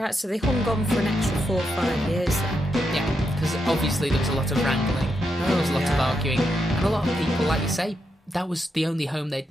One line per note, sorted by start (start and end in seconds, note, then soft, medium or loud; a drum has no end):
0.43 0.65 G1 loud
0.43 0.64 G2 loud
0.43 0.65 D3 loud
0.43 0.66 G3 loud
0.43 kick loud
0.43 crash medium
0.65 0.88 G1 medium
0.65 0.84 G2 medium
0.65 0.85 D3 medium
0.88 1.21 A1 loud
0.88 1.23 A2 loud
0.88 1.23 E3 loud
0.88 1.24 A3 loud
0.88 snare loud
0.88 crash medium
1.24 1.35 G1 loud
1.24 1.34 G2 medium
1.24 1.35 D3 loud
1.24 kick medium
1.35 1.55 G1 medium
1.35 1.54 G2 medium
1.35 1.54 D3 medium
1.35 kick loud
1.35 crash medium
1.56 1.89 F2 medium
1.56 1.92 F3 loud
1.56 1.92 C4 loud
1.56 1.92 F4 loud
1.81 snare loud
1.81 crash medium
1.91 2.02 D2 medium
1.91 2.04 D3 medium
1.91 2.04 A3 loud
2.04 2.15 G1 medium
2.04 2.15 G2 medium
2.04 2.16 D3 medium
2.16 muted distorted electric guitar stroke medium
2.26 2.48 G1 loud
2.26 2.50 G2 loud
2.26 2.51 D3 loud
2.26 kick loud
2.26 crash medium
2.31 2.51 G3 loud
2.51 2.72 G1 medium
2.51 2.69 G2 medium
2.51 2.70 D3 medium
2.73 3.06 A1 medium
2.73 3.07 A2 medium
2.73 3.08 E3 medium
2.73 3.08 A3 loud
2.73 snare loud
2.73 crash medium
3.08 3.18 G1 medium
3.08 3.18 G2 loud
3.08 3.19 D3 loud
3.08 kick medium
3.19 3.40 G1 medium
3.19 3.38 G2 medium
3.19 3.38 D3 medium
3.19 kick loud
3.19 crash medium
3.40 3.73 F2 medium
3.40 3.76 F3 loud
3.40 3.76 C4 loud
3.45 3.77 F4 medium
3.65 snare medium
3.65 crash medium
3.76 3.86 D2 medium
3.76 3.86 D3 medium
3.76 3.88 A3 loud
3.86 3.97 G1 medium
3.86 3.98 G2 medium
3.86 3.98 D3 medium
3.99 muted fingered electric bass stroke soft
3.99 muted distorted electric guitar stroke medium
4.10 4.32 G1 loud
4.10 4.32 G2 loud
4.10 4.32 D3 loud
4.10 4.33 G3 loud
4.10 kick loud
4.10 crash medium
4.33 4.54 G1 medium
4.33 4.51 G2 medium
4.33 4.51 D3 medium
4.55 4.87 A1 loud
4.55 4.88 A2 medium
4.55 4.89 E3 loud
4.55 4.89 A3 loud
4.55 snare loud
4.55 crash medium
4.88 4.99 G1 loud
4.88 4.99 G2 loud
4.88 4.99 D3 loud
4.88 kick medium
5.00 5.22 G1 medium
5.00 5.18 G2 medium
5.00 5.18 D3 medium
5.00 kick loud
5.00 crash medium
5.21 5.45 F2 loud
5.21 5.43 F3 medium
5.21 5.44 C4 loud
5.21 5.44 F4 loud
5.44 5.88 F2 medium
5.44 5.89 F3 medium
5.44 5.90 C4 loud
5.44 5.90 F4 loud
5.44 crash medium
5.48 snare loud
5.88 6.12 G1 loud
5.88 6.11 G2 medium
5.88 6.12 D3 medium
5.88 6.12 G3 medium
5.88 kick loud
5.88 crash medium
6.13 6.34 G1 medium
6.13 6.31 G2 medium
6.13 6.31 D3 medium
6.35 6.67 A1 loud
6.35 6.68 A2 medium
6.35 6.69 E3 medium
6.35 6.69 A3 loud
6.35 snare loud
6.35 crash medium
6.70 6.80 G1 loud
6.70 6.81 G2 medium
6.70 6.81 D3 loud
6.70 kick medium
6.81 7.02 G1 medium
6.81 7.00 G2 medium
6.81 7.00 D3 medium
6.81 kick loud
6.81 snare medium
7.03 7.24 F2 medium
7.03 7.24 F3 loud
7.03 7.25 C4 loud
7.03 7.26 F4 loud
7.03 snare medium
7.25 7.47 F2 medium
7.25 7.48 F3 loud
7.25 7.48 C4 loud
7.25 7.49 F4 loud
7.25 snare medium
7.39 snare medium
7.48 7.70 G1 medium
7.48 7.66 G2 medium
7.48 7.67 D3 medium
7.48 7.67 G3 loud
7.48 kick loud
7.48 crash medium